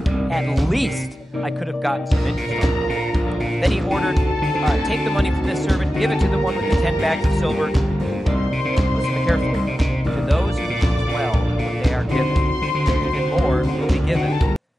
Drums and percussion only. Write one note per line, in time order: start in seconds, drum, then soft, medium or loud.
0.06 kick loud
0.06 closed hi-hat medium
0.06 muted conga medium
0.32 open hi-hat medium
0.56 kick loud
0.56 snare loud
0.56 closed hi-hat medium
0.56 high conga medium
0.83 open hi-hat medium
2.11 kick loud
2.11 crash loud
2.11 muted conga medium
2.37 open hi-hat medium
2.62 kick loud
2.62 snare loud
2.62 clap loud
2.62 closed hi-hat medium
2.62 high conga medium
2.90 open hi-hat medium
3.14 kick loud
3.14 closed hi-hat medium
3.14 muted conga soft
3.40 open hi-hat medium
3.40 muted conga medium
3.65 kick loud
3.65 snare loud
3.65 clap loud
3.65 closed hi-hat medium
3.65 high conga medium
3.80 snare soft
3.91 open hi-hat medium
3.91 high conga medium
4.17 kick loud
4.17 closed hi-hat medium
4.17 muted conga medium
4.44 open hi-hat medium
4.67 kick loud
4.67 snare loud
4.67 clap loud
4.67 closed hi-hat medium
4.67 high conga medium
4.94 open hi-hat medium
5.19 kick loud
5.19 closed hi-hat medium
5.19 muted conga soft
5.44 open hi-hat medium
5.44 muted conga medium
5.69 kick loud
5.69 snare loud
5.69 clap loud
5.69 closed hi-hat medium
5.69 high conga medium
5.84 snare soft
5.94 open hi-hat medium
5.94 high conga medium
6.21 kick loud
6.21 closed hi-hat medium
6.21 muted conga medium
6.47 open hi-hat medium
6.71 kick loud
6.71 snare loud
6.71 clap loud
6.71 closed hi-hat medium
6.71 high conga medium
6.99 open hi-hat medium
7.24 kick loud
7.24 closed hi-hat medium
7.24 muted conga soft
7.49 open hi-hat medium
7.49 muted conga medium
7.74 kick loud
7.74 snare loud
7.74 clap loud
7.74 closed hi-hat medium
7.74 high conga medium
8.00 open hi-hat medium
8.00 high conga medium
8.26 kick loud
8.26 closed hi-hat medium
8.26 muted conga medium
8.53 open hi-hat medium
8.77 kick loud
8.77 snare loud
8.77 clap loud
8.77 closed hi-hat medium
8.77 high conga medium
9.04 open hi-hat medium
9.29 kick loud
9.29 closed hi-hat medium
9.54 open hi-hat medium
9.54 muted conga medium
9.79 kick loud
9.79 snare loud
9.79 clap loud
9.79 closed hi-hat medium
9.79 high conga medium
10.04 open hi-hat medium
10.04 high conga medium
10.31 kick loud
10.31 closed hi-hat medium
10.31 muted conga medium
10.57 open hi-hat medium
10.81 kick loud
10.81 snare loud
10.81 clap loud
10.81 closed hi-hat medium
10.81 high conga medium
11.09 open hi-hat medium
11.34 kick loud
11.34 closed hi-hat medium
11.59 open hi-hat medium
11.59 muted conga medium
11.85 kick loud
11.85 snare loud
11.85 clap loud
11.85 closed hi-hat medium
11.85 high conga medium
11.99 snare soft
12.09 open hi-hat medium
12.09 high conga medium
12.36 kick loud
12.36 closed hi-hat medium
12.36 muted conga medium
12.62 open hi-hat medium
12.86 kick loud
12.86 snare loud
12.86 clap loud
12.86 closed hi-hat medium
12.86 high conga medium
13.14 open hi-hat medium
13.38 kick loud
13.38 closed hi-hat medium
13.38 muted conga soft
13.63 open hi-hat medium
13.63 muted conga medium
13.89 kick loud
13.89 snare loud
13.89 clap loud
13.89 closed hi-hat medium
13.89 high conga medium
14.14 open hi-hat medium
14.14 high conga medium
14.41 kick loud
14.41 closed hi-hat medium
14.41 muted conga medium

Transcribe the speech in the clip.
At least I could have gotten some interest on it. Then he ordered, uh, Take the money from this servant, give it to the one with the ten bags of silver. Listen to carefully. To those who use well what they are given, even more will be given,